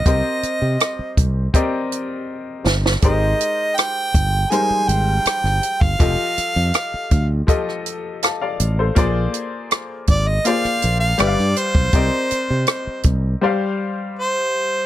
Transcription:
<<
  \new Staff \with { instrumentName = "Harmonica" } { \time 4/4 \key c \minor \tempo 4 = 81 ees''4. r2 r8 | ees''4 g''4 aes''8 g''4~ g''16 f''16~ | f''4.~ f''16 r2 r16 | r4. d''16 ees''16 f''8. f''16 d''8 c''8~ |
c''4. r4. c''4 | }
  \new Staff \with { instrumentName = "Grand piano" } { \time 4/4 \key c \minor << { r1 | r1 | r2. <f'' a''>16 <d'' f''>8 <a' c''>16~ | <a' c''>16 r2. r8. |
r1 | } \\ { <c' g' bes' c'' ees''>4. r8 <c' g' bes' d'' ees''>4. r8 | <aes ees' g' bes' c''>4. r8 <g aes ees' bes' c''>4. r8 | <f f' g' a' ees''>4. r8 <f f' g' a' ees''>4. r8 | <bes f' aes' c'' d''>4. r8 <bes f' aes' c'' d''>4 <g g' b' d'' e'' f''>4 |
<c' g' bes' d'' ees''>4. r8 <g g' c'' d'' f''>4. r8 | } >> }
  \new Staff \with { instrumentName = "Fingered electric bass" } { \clef bass \time 4/4 \key c \minor c,16 r8 c16 r8 c,8 r4. g,,8 | aes,,8 r4 g,,8 r8 aes,,8 r16 g,,16 r16 g,,16 | f,,16 r8 f,16 r8 d,8 r4. a,,8 | bes,,8 r4 aes,,8 r8 bes,,8 g,,16 g,16 r16 b,,16 |
c,16 r8 c16 r8 c,8 r2 | }
  \new DrumStaff \with { instrumentName = "Drums" } \drummode { \time 4/4 <hh bd>8 hh8 <hh ss>8 <hh bd>8 <hh bd>8 hh8 r8 sn16 sn16 | <hh bd>8 hh8 <hh ss>8 <hh bd>8 hh8 hh8 <hh ss>16 ss16 hh16 bd16 | <hh bd>8 hh8 <hh ss>8 <hh bd>8 <hh bd>16 ss16 hh8 <hh ss>8 hh8 | <hh bd>8 hh8 <hh ss>8 <hh bd>8 hh16 ss16 hh8 <hh ss>16 ss16 hh16 bd16 |
<hh bd>8 hh8 <hh ss>8 <hh bd>8 r4 r4 | }
>>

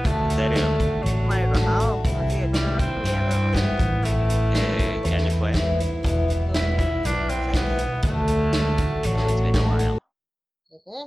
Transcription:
<<
  \new Staff \with { instrumentName = "Tenor saxophone" } { \time 4/4 \key d \mixolydian \tempo 4 = 120 a2 fis4. r8 | r4 g8 c'4. b4 | a2.~ a8 r8 | r4 e'8 e'8 d'8 c'8 b4 |
a2 fis4. r8 | }
  \new Staff \with { instrumentName = "Twelve-string acoustic guitar" } { \time 4/4 \key d \mixolydian <d a d' fis'>8 <a d' fis'>8 <d a d' fis'>8 <a d' fis'>8 <d a d' fis'>8 <a d' fis'>8 <d a d' fis'>8 <a d' fis'>8 | <c e g c' e'>8 <g c' e'>8 <c e g c' e'>8 <g c' e'>8 <e g c' e'>8 <g c' e'>8 <c e g c' e'>8 <b c' e'>8 | <a, e b c' e'>8 <b c' e'>8 <a, e b c' e'>8 <b c' e'>8 <e b c' e'>8 <b c' e'>8 <a, e b c' e'>8 <b c' e'>8 | <e, b, e g b e'>8 <e g b e'>8 <e, b, e g b e'>8 <e g b e'>8 <e g b e'>8 <e g b e'>8 <e, b, e g b e'>8 <e g b e'>8 |
<d a d' fis'>8 <a d' fis'>8 <d a d' fis'>8 <a d' fis'>8 <d a d' fis'>8 <a d' fis'>8 <d a d' fis'>8 <a d' fis'>8 | }
  \new Staff \with { instrumentName = "Fingered electric bass" } { \clef bass \time 4/4 \key d \mixolydian d,2 a,,2 | c,2 g,4. a,,8~ | a,,4. r8 e,2 | e,,2 b,,2 |
d,2 a,,2 | }
  \new DrumStaff \with { instrumentName = "Drums" } \drummode { \time 4/4 <hh bd>8 hh8 <hh sn>8 <hh bd>8 hh8 hh8 <hh bd sn>8 hh8 | <hh bd>8 hh8 <hh sn>8 <hh bd>8 hh8 hh8 <hh bd sn>8 <hh bd>8 | hh8 hh8 <hh sn>8 <hh bd>8 hh16 sn16 hh8 <hh bd sn>8 hh8 | <hh bd>8 hh8 <hh sn>8 <hh bd>8 hh8 hh8 <hh bd sn>8 hh8 |
<hh bd>8 hh8 <hh sn>8 <hh bd>8 hh16 sn16 hh8 <hh bd sn>8 hh8 | }
>>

